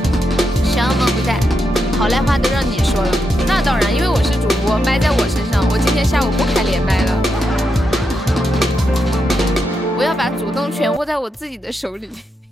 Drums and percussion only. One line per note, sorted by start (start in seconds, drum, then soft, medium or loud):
0.04 kick loud
0.04 closed hi-hat medium
0.13 snare soft
0.22 closed hi-hat medium
0.30 snare soft
0.38 snare loud
0.38 closed hi-hat medium
0.56 kick loud
0.56 closed hi-hat medium
0.56 open hi-hat medium
0.73 closed hi-hat medium
0.82 snare soft
0.90 snare loud
0.90 closed hi-hat medium
0.99 snare loud
0.99 closed hi-hat medium
1.06 snare loud
1.06 closed hi-hat loud
1.06 closed hi-hat medium
1.16 snare medium
1.16 closed hi-hat medium
1.24 closed hi-hat medium
1.41 kick loud
1.41 closed hi-hat medium
1.51 snare soft
1.59 closed hi-hat medium
1.76 snare loud
1.76 closed hi-hat medium
1.84 snare soft
1.93 snare soft
1.93 closed hi-hat medium
2.10 closed hi-hat medium
2.27 kick loud
2.27 closed hi-hat medium
2.44 snare loud
2.44 closed hi-hat medium
2.53 kick medium
2.53 closed hi-hat soft
2.62 snare soft
2.62 closed hi-hat medium
2.62 open hi-hat medium
2.71 closed hi-hat soft
2.78 kick loud
2.78 closed hi-hat medium
2.88 snare soft
2.96 closed hi-hat medium
3.05 snare soft
3.13 snare loud
3.13 closed hi-hat medium
3.22 closed hi-hat soft
3.30 kick loud
3.30 closed hi-hat medium
3.30 open hi-hat medium
3.39 snare soft
3.47 closed hi-hat medium
3.56 snare soft
3.56 closed hi-hat soft
3.64 closed hi-hat medium
3.81 snare loud
3.81 closed hi-hat medium
3.99 closed hi-hat medium
4.15 kick loud
4.15 closed hi-hat medium
4.25 snare soft
4.33 closed hi-hat medium
4.50 snare loud
4.50 closed hi-hat medium
4.60 snare soft
4.67 snare soft
4.67 closed hi-hat medium
4.84 closed hi-hat medium
5.01 kick loud
5.01 snare loud
5.01 closed hi-hat medium
5.11 snare loud
5.11 closed hi-hat medium
5.18 snare loud
5.18 closed hi-hat medium
5.27 kick medium
5.27 closed hi-hat soft
5.36 snare soft
5.36 closed hi-hat medium
5.36 open hi-hat medium
5.45 closed hi-hat soft
5.53 kick loud
5.53 closed hi-hat medium
5.62 snare soft
5.70 closed hi-hat medium
5.79 snare soft
5.87 snare loud
5.87 closed hi-hat medium
6.04 kick medium
6.04 closed hi-hat medium
6.04 open hi-hat medium
6.21 closed hi-hat medium
6.31 snare soft
6.39 snare loud
6.39 closed hi-hat medium
6.48 snare loud
6.48 closed hi-hat medium
6.56 snare loud
6.56 closed hi-hat medium
6.65 snare loud
6.65 closed hi-hat medium
6.73 closed hi-hat medium
6.90 kick loud
6.90 closed hi-hat medium
6.99 snare soft
7.07 closed hi-hat medium
7.24 snare loud
7.24 closed hi-hat medium
7.33 snare soft
7.41 snare soft
7.41 closed hi-hat medium
7.58 closed hi-hat medium
7.58 closed hi-hat loud
7.76 kick medium
7.76 closed hi-hat medium
7.93 snare loud
7.93 closed hi-hat medium
7.93 closed hi-hat loud
8.02 kick medium
8.02 closed hi-hat soft
8.10 snare soft
8.10 closed hi-hat medium
8.10 open hi-hat medium
8.19 closed hi-hat soft
8.27 kick loud
8.27 closed hi-hat medium
8.27 closed hi-hat loud
8.36 snare soft
8.45 closed hi-hat medium
8.54 snare soft
8.61 snare loud
8.61 closed hi-hat medium
8.71 closed hi-hat soft
8.78 kick loud
8.78 closed hi-hat medium
8.78 open hi-hat medium
8.96 closed hi-hat medium
9.05 snare soft
9.12 closed hi-hat medium
9.30 snare loud
9.30 snare medium
9.30 closed hi-hat medium
9.30 closed hi-hat loud
9.39 snare medium
9.39 snare soft
9.39 closed hi-hat soft
9.47 closed hi-hat medium
9.56 snare medium
9.64 closed hi-hat medium
9.81 closed hi-hat medium
9.99 closed hi-hat medium
10.08 snare soft
10.16 closed hi-hat medium
10.33 closed hi-hat medium
10.51 closed hi-hat medium
10.67 closed hi-hat medium
10.76 closed hi-hat soft
10.85 open hi-hat medium
10.93 closed hi-hat soft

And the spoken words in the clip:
小恶魔不在，好赖话都让你说了，那当然，因为我是主播，麦在我身上，我今天下午不开连麦了。我要把主动权握在我自己的手里，